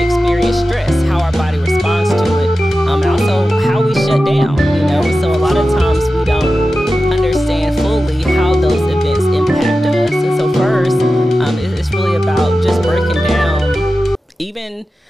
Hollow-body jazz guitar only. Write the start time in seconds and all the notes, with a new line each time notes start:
0.87 D3 F#3 C4 E4
2.09 G3 B3 F4 A4
3.95 G3 B3 C#4
4.56 D3 F#3 C4 E4
5.49 D3 F#3 C4 E4
6.41 D3 F#3 C4 E4
8.25 D3 F#3 C4 E4
9.48 D3 F#3 C4 E4
10.55 D3 F#3 C4 E4
11.01 D3 F#3 C4 E4
12.67 G3 B3 F4 A4
13.29 G3 B3 F4 A4